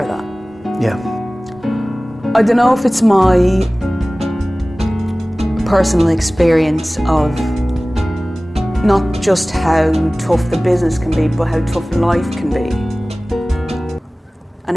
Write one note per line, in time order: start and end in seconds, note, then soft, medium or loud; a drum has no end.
0.00 0.61 G#3 medium
0.00 0.62 D#4 medium
0.00 0.62 F#4 medium
0.04 0.82 E3 soft
0.64 1.01 G#3 medium
0.64 1.01 D#4 medium
0.64 1.01 F#4 medium
0.84 1.61 B2 medium
1.04 1.60 G#3 medium
1.04 1.61 D#4 medium
1.04 1.61 F#4 medium
1.63 2.40 B2 soft
1.63 2.19 D#3 soft
1.63 2.19 A3 soft
1.63 2.20 C#4 medium
2.23 2.59 D#3 medium
2.23 2.60 A3 medium
2.23 2.60 C#4 medium
2.43 3.20 F#2 medium
2.62 3.19 D#3 medium
2.62 3.19 A3 medium
2.62 3.19 C#4 medium
3.21 3.77 A#1 medium
3.21 3.99 A#2 soft
3.21 3.61 F3 medium
3.21 3.61 G#3 soft
3.21 3.62 C#4 medium
3.21 kick medium
3.21 closed hi-hat soft
3.41 closed hi-hat soft
3.61 cross-stick medium
3.61 closed hi-hat soft
3.81 3.99 F2 medium
3.81 4.17 F3 medium
3.81 4.17 G#3 medium
3.81 4.18 C#4 medium
3.81 closed hi-hat soft
4.01 4.78 F2 soft
4.01 4.37 F2 medium
4.01 kick medium
4.01 closed hi-hat soft
4.20 4.76 F3 medium
4.20 4.76 G#3 medium
4.20 4.76 C#4 medium
4.20 cross-stick medium
4.20 closed hi-hat soft
4.39 4.76 F2 medium
4.39 closed hi-hat soft
4.60 kick medium
4.60 closed hi-hat soft
4.79 5.35 F#1 medium
4.79 5.56 F#3 medium
4.79 5.35 A3 medium
4.79 5.36 E4 soft
4.79 5.36 G#4 medium
4.79 kick medium
4.79 cross-stick medium
4.79 closed hi-hat soft
4.99 closed hi-hat soft
5.20 closed hi-hat soft
5.38 5.57 C#2 medium
5.38 5.75 A3 medium
5.38 5.75 D#4 medium
5.38 5.76 G#4 medium
5.38 cross-stick medium
5.38 closed hi-hat soft
5.58 5.96 B1 medium
5.58 6.36 B2 medium
5.58 kick medium
5.58 closed hi-hat soft
5.79 6.35 A3 medium
5.79 6.35 D#4 medium
5.79 6.35 G#4 medium
5.79 closed hi-hat soft
5.99 6.35 F#2 medium
5.99 cross-stick medium
5.99 closed hi-hat soft
6.18 kick medium
6.18 closed hi-hat soft
6.38 6.93 E2 medium
6.38 7.15 E3 soft
6.38 6.94 B3 medium
6.38 6.94 D#4 soft
6.38 6.95 G#4 medium
6.38 kick medium
6.38 closed hi-hat soft
6.58 closed hi-hat soft
6.78 cross-stick medium
6.78 closed hi-hat soft
6.97 7.16 B1 medium
6.97 7.34 B3 medium
6.97 7.34 D#4 medium
6.97 7.34 G#4 medium
6.97 closed hi-hat soft
7.17 7.54 B1 medium
7.17 7.95 B2 medium
7.17 kick medium
7.17 closed hi-hat soft
7.36 7.93 B3 medium
7.36 7.93 D#4 medium
7.36 7.94 G#4 medium
7.36 cross-stick medium
7.36 closed hi-hat soft
7.56 7.93 B1 medium
7.56 closed hi-hat soft
7.76 kick medium
7.76 closed hi-hat soft
7.95 8.51 F2 medium
7.95 8.73 F3 soft
7.95 8.35 B3 soft
7.95 8.35 D#4 medium
7.95 8.36 G#4 medium
7.95 kick medium
7.95 cross-stick medium
7.95 closed hi-hat soft
8.16 closed hi-hat soft
8.35 closed hi-hat soft
8.55 8.74 B2 medium
8.55 8.92 G#3 medium
8.55 8.92 D4 medium
8.55 8.92 F#4 medium
8.55 kick soft
8.55 cross-stick medium
8.55 closed hi-hat soft
8.74 9.12 A#1 medium
8.74 9.52 A#2 medium
8.74 kick medium
8.74 closed hi-hat soft
8.93 9.50 G#3 medium
8.93 9.50 D4 medium
8.93 9.51 F#4 medium
8.93 closed hi-hat soft
9.14 9.52 F2 medium
9.14 cross-stick medium
9.14 closed hi-hat soft
9.34 closed hi-hat soft
9.53 10.10 D#2 medium
9.53 10.31 D#3 soft
9.53 9.90 G#3 soft
9.53 9.90 C#4 medium
9.53 9.90 F#4 medium
9.53 kick medium
9.53 closed hi-hat medium
9.74 closed hi-hat soft
9.93 10.33 G#3 medium
9.93 10.33 C#4 medium
9.93 10.33 F#4 medium
9.93 cross-stick medium
9.93 closed hi-hat soft
10.13 10.31 A#1 medium
10.13 closed hi-hat soft
10.32 10.51 A#1 medium
10.32 11.10 A#2 soft
10.32 kick medium
10.32 closed hi-hat soft
10.52 11.08 A#1 medium
10.52 11.09 G#3 medium
10.52 11.09 C#4 medium
10.52 11.09 F#4 medium
10.52 cross-stick medium
10.52 closed hi-hat soft
10.72 closed hi-hat soft
10.92 kick medium
10.92 closed hi-hat soft
11.12 11.68 A#1 medium
11.12 11.90 A#2 soft
11.12 11.38 E3 medium
11.12 11.38 G#3 medium
11.12 11.38 C#4 medium
11.12 kick medium
11.12 cross-stick medium
11.12 closed hi-hat soft
11.32 closed hi-hat soft
11.52 11.90 E3 medium
11.52 11.90 G#3 medium
11.52 11.90 C#4 medium
11.52 closed hi-hat soft
11.72 11.90 E2 medium
11.72 cross-stick medium
11.72 closed hi-hat soft
11.92 12.10 A1 medium
11.92 12.69 A2 soft
11.92 12.03 G3 soft
11.92 12.04 B3 medium
11.92 12.04 C#4 medium
11.92 kick medium
11.92 closed hi-hat medium
12.11 12.67 E2 medium
12.11 12.48 G3 medium
12.11 12.48 B3 medium
12.11 12.48 C#4 medium
12.11 closed hi-hat soft
12.31 cross-stick medium
12.31 closed hi-hat soft
12.51 13.07 B3 medium
12.51 13.07 F#4 medium
12.51 13.08 A#4 medium
12.51 kick medium
12.51 closed hi-hat soft
12.70 13.26 G#1 medium
12.70 13.48 G#3 medium
12.70 kick medium
12.70 closed hi-hat medium
12.90 closed hi-hat soft
13.10 cross-stick medium
13.10 closed hi-hat soft
13.29 13.48 D#2 medium
13.29 13.67 B3 medium
13.29 13.67 F#4 medium
13.29 13.67 A#4 medium
13.29 closed hi-hat soft
13.49 13.68 D#2 medium
13.49 13.98 D#3 medium
13.49 kick medium
13.49 closed hi-hat soft
13.69 13.98 D#2 medium
13.69 13.98 B3 medium
13.69 13.98 F#4 medium
13.69 13.98 A#4 medium
13.69 cross-stick medium
13.69 closed hi-hat soft
13.89 closed hi-hat soft